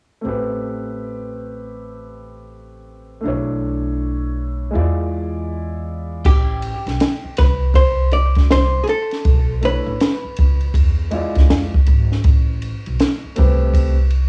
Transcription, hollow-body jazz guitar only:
6.26 G4
7.38 B4
7.76 C5
8.13 D5
8.52 C5
8.84 G#4
8.89 A4
9.65 B4

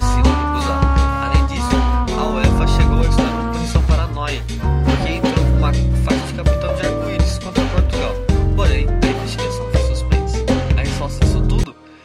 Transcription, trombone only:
Already playing: B3
0.25 D4
0.61 C#4
1.49 C#4
1.57 B3
2.08 A3
2.45 A#3
3.05 A#3

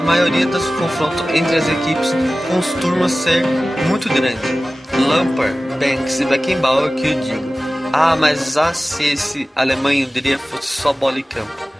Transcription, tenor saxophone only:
Already playing: D4
0.28 C4
0.45 G4
0.95 F4
1.27 E4
1.44 E4
1.61 D4
1.93 C4
2.27 D4
2.44 E4
2.61 D4
2.77 C4
3.11 D4
3.28 C4
3.60 B3
3.77 C4
4.10 C4
4.43 C4
4.93 C4
5.10 C4

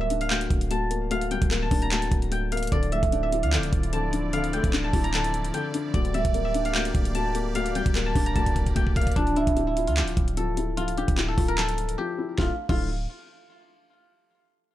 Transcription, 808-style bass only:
Already playing: D1
0.51 D1
1.42 D1
1.71 D1
2.12 D1
2.72 D1
3.03 D1
3.43 D2
3.58 D1
3.73 D1
4.64 D1
4.93 D1
5.94 D1
6.25 D1
6.95 D1
7.86 D1
8.15 D1
8.36 D1
9.16 D1
9.47 D1
9.87 D2
10.02 D1
10.17 D1
11.08 D1
11.38 D1
12.38 D1
12.69 D1

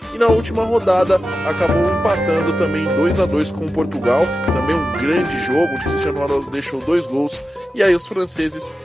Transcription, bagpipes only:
1.26 A#4
1.72 D5
2.11 G5
2.15 C5
2.37 A#4 D5
4.04 A#4
4.48 D5
4.95 F5
5.12 A5
5.17 G5
5.82 G5 A5

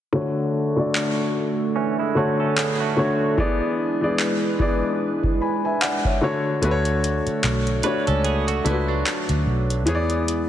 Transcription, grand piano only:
0.13 D3 A3 F#4 C#5
0.76 D3 A3 F#4 D5
2.15 D3 A3 F#4 C#5
2.96 D3 A3 F#4 C#5
3.37 E3 B3 G#4 D5
4.01 E3 B3 G#4 D5
4.59 E3 B3 G#4 D5
5.41 G#5 B5
5.65 E5 G#5
5.82 D5 F#5
6.05 C#5 E5
6.21 D3 A3 F#4 C#5
6.62 D3 A3 F#4 B4
6.71 C#5
7.83 A3 D4 F#4 C#5
8.64 A3 D4 F4 B4
8.73 F#4
9.86 E3 B3 G#4 C#5
9.95 D5

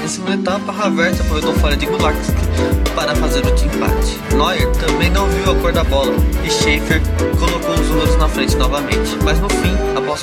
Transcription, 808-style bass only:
1.13 D2
1.56 C2
2.00 D2
2.29 E2
2.72 B1
3.15 G1
3.44 A1
3.87 G1
4.30 A1
4.60 G1
5.03 B1
5.46 F#1
5.75 D2
6.18 C2
6.61 D2
6.90 E2
7.34 B1
7.76 G1
8.05 A1
8.49 G1
8.92 A1
9.21 G1
9.64 B1

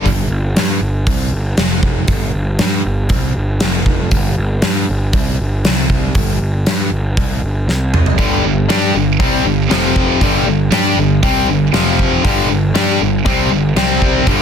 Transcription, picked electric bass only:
0.06 G1
0.30 G1
0.56 G2
0.81 G1
1.07 C2
1.32 G1
1.57 F1
2.08 G1
2.34 G1
2.59 G2
2.86 G1
3.09 C2
3.36 G1
3.62 F1
4.12 G1
4.38 G1
4.63 G2
4.89 G1
5.14 C2
5.40 G1
5.66 C2
6.15 G1
6.41 G1
6.67 G2
6.91 G1
7.17 C2
7.42 G1
7.67 C2
8.18 G1
8.44 G1
8.70 G2
8.95 G1
9.20 C2
9.45 G1
9.71 F1
10.21 G1
10.46 G1
10.71 G2
10.97 G1
11.23 C2
11.49 G1
11.72 F1
12.25 G1
12.49 G1
12.75 G2
13.01 G1
13.25 C2
13.52 G1
13.76 C2
14.27 G1

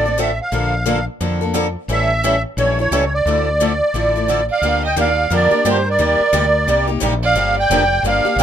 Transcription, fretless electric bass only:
Already playing: A1
0.52 A#1
1.20 F2
1.88 A1
2.57 A#1
2.91 C#2
3.26 D2
3.94 A1
4.61 D2
4.96 D#2
5.30 F2
5.52 muted fretless electric bass stroke
5.65 G2
5.99 D#2
6.20 muted fretless electric bass stroke
6.33 D2
6.67 C2
7.02 A#1
7.36 G1
7.70 F1
8.03 G1
8.25 muted fretless electric bass stroke
8.36 A1

